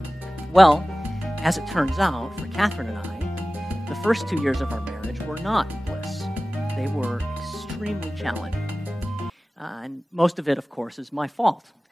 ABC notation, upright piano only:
X:1
M:4/4
L:1/8
Q:1/4=180
K:Cm
V:1 name="Upright piano"
z [G,GB]2 [E,Ee]2 [G,GB]2 [E,Ee] | [E,Ee] [A,GA]2 [E,Ee]2 [A,GA]2 [F,Ff]- | [F,Ff] [A,Ac]2 [F,Ff]2 [A,Ac]2 [F,Ff] | [F,Ff] [=B,=Bd]2 [F,Ff]2 [B,Bd]2 [E,Ee]- |
[E,Ee] [G,GB]2 [E,Ee]2 [G,GB]2 [E,Ee] | [E,Ee] [A,GA]2 [E,Ee]2 [A,GA]2 [E,Ee]- | [E,Ee] [A,Ac]2 [E,Ee]2 [A,Ac]2 [F,Ff] |]